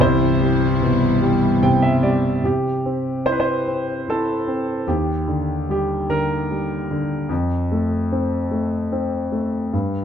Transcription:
0.00 2.40 C2 medium
0.00 1.61 C3 medium
0.00 2.41 E3 medium
0.00 2.40 G3 medium
0.00 2.41 E4 medium
0.00 1.59 E4 medium
0.00 1.59 C5 medium
0.40 1.20 G3 medium
0.81 2.40 B2 medium
1.22 2.01 G3 medium
1.63 2.41 C3 medium
1.63 1.81 G5 medium
1.82 2.01 E5 medium
2.03 2.42 G3 medium
2.03 2.41 D5 medium
2.43 4.84 C3 soft
2.43 3.28 G4 medium
2.86 3.66 C4 soft
3.26 4.06 E4 soft
3.26 3.32 C5 medium
3.32 3.39 B4 medium
3.40 4.09 C5 medium
3.67 4.46 C4 soft
4.08 4.86 E4 soft
4.08 4.85 A4 medium
4.48 4.87 C4 soft
4.87 7.26 D#2 soft
4.87 5.69 G4 medium
5.28 6.08 D3 soft
5.69 6.49 G3 soft
5.69 6.11 G4 medium
6.09 6.89 D3 soft
6.09 6.86 A#4 medium
6.50 7.28 G3 soft
6.91 7.29 D3 soft
7.29 9.68 F2 medium
7.72 8.50 A3 soft
8.12 8.91 C4 soft
8.51 9.31 A3 soft
8.92 9.70 C4 soft
9.32 9.71 A3 soft
9.73 10.04 G2 soft

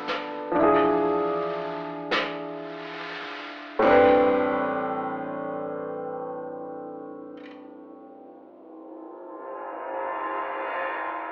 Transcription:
0.00 0.52 B1 medium
0.00 0.50 F3 soft
0.00 0.56 B3 soft
0.00 0.53 D4 soft
0.00 0.59 A4 soft
0.08 snare soft
0.52 3.81 F3 medium
0.52 3.83 D4 soft
0.56 3.18 E2 medium
0.56 3.85 E4 soft
0.56 brush sweep soft
0.63 3.87 G#4 medium
2.11 brush sweep soft
2.11 snare soft
2.11 hi-hat pedal soft
3.22 muted upright bass stroke soft
3.79 7.34 A1 medium
3.79 7.34 A2 medium
3.79 7.36 G3 soft
3.79 kick soft
3.79 ride medium
3.85 7.39 C4 soft
3.85 7.42 D4 medium
3.91 7.46 B4 medium
5.00 cymbal swell soft

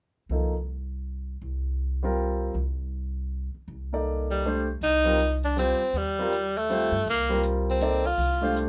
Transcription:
0.29 1.39 C2 medium
0.29 0.52 F3 soft
0.29 0.53 A#3 soft
0.29 0.53 D#4 soft
0.29 0.53 A4 soft
1.41 2.51 C2 medium
2.03 2.52 G3 medium
2.03 2.53 C4 medium
2.03 2.53 F4 medium
2.03 2.53 A#4 medium
2.54 3.50 C2 medium
3.54 muted upright bass stroke soft
3.68 4.77 C2 medium
3.93 4.41 A#3 soft
3.93 4.41 D#4 soft
3.93 4.42 A4 soft
3.93 4.42 D5 medium
4.31 4.65 G3 medium
4.45 4.66 A3 medium
4.45 4.66 D4 soft
4.45 4.66 G4 soft
4.45 4.66 C5 medium
4.81 5.76 C2 medium
4.81 5.40 D#4 medium
4.81 open hi-hat soft
5.04 5.17 G3 soft
5.04 5.18 C4 soft
5.04 5.18 F4 soft
5.04 5.18 A#4 medium
5.19 closed hi-hat soft
5.43 5.56 D4 medium
5.43 open hi-hat soft
5.56 5.78 G3 soft
5.56 5.78 C4 soft
5.56 5.99 C4 medium
5.56 5.78 F4 soft
5.56 5.79 G4 medium
5.56 closed hi-hat soft
5.79 muted upright bass stroke soft
5.93 6.88 D#2 medium
5.93 open hi-hat soft
5.98 6.59 G3 medium
6.19 6.31 G3 medium
6.19 6.31 C4 medium
6.19 6.31 F4 medium
6.19 6.32 A#4 medium
6.33 closed hi-hat soft
6.58 7.08 A3 medium
6.69 6.90 G3 medium
6.69 6.91 C4 soft
6.69 6.91 F4 medium
6.69 6.92 C5 medium
6.69 open hi-hat soft
6.91 7.04 G2 medium
7.05 8.14 C2 medium
7.05 open hi-hat soft
7.09 7.43 A#3 medium
7.29 7.78 G3 medium
7.29 7.78 C4 soft
7.29 7.78 F4 soft
7.29 7.79 A#4 medium
7.43 closed hi-hat soft
7.70 8.08 C4 medium
7.81 8.02 A#3 soft
7.81 8.03 D#4 soft
7.81 8.03 A4 soft
7.81 8.03 D5 medium
7.81 closed hi-hat soft
8.06 8.57 F4 medium
8.18 8.69 C2 medium
8.18 open hi-hat soft
8.41 8.69 A3 medium
8.41 8.69 D4 soft
8.41 8.69 G4 soft
8.41 8.69 C5 medium
8.57 closed hi-hat soft

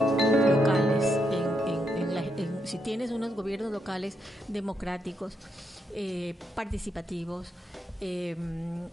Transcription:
0.00 2.56 A2 medium
0.00 2.53 G#4 medium
0.19 0.37 A3 medium
0.19 0.37 A4 medium
0.33 0.51 C#4 medium
0.47 0.65 C#3 medium
0.47 0.65 D#5 medium
0.61 0.79 D#4 medium
0.75 0.93 G#3 medium
0.75 0.93 A4 medium
0.89 1.07 C#5 medium
1.03 1.21 E5 medium
1.31 1.49 A4 medium
1.45 1.63 C#4 medium
1.59 1.77 C#4 medium
1.59 1.77 E5 medium
1.87 2.05 A3 medium
1.87 2.05 A4 medium
2.01 2.19 C#4 medium
2.15 2.33 C#3 medium
2.15 2.33 D#5 medium
2.29 2.47 D#4 medium
2.43 2.61 G#3 medium
2.43 2.62 A4 medium
2.57 2.75 C#5 medium
2.71 5.92 D2 medium
2.71 5.89 F#4 medium
2.71 2.90 F#5 medium
3.00 3.18 B4 medium
3.13 3.31 C#4 medium
3.27 3.45 C#4 medium
3.27 3.46 F#5 medium
3.55 3.73 B3 medium
3.55 3.74 B4 medium
3.69 3.87 C#4 medium
3.83 4.02 C#3 medium
3.83 4.02 D5 soft
3.97 4.16 D4 soft
4.11 4.30 A3 soft
4.11 4.30 B4 soft
4.25 4.44 C#5 medium
4.40 4.58 F#5 medium
4.68 4.86 B4 soft
4.82 5.00 C#4 soft
4.96 5.14 C#4 soft
4.96 5.14 F#5 medium
5.23 5.42 B3 medium
5.23 5.42 B4 medium
5.37 5.56 C#4 medium
5.52 5.70 C#3 soft
5.52 5.70 D5 soft
5.66 5.84 D4 soft
5.80 5.98 A3 soft
5.80 5.98 B4 soft
5.94 6.12 C#5 soft

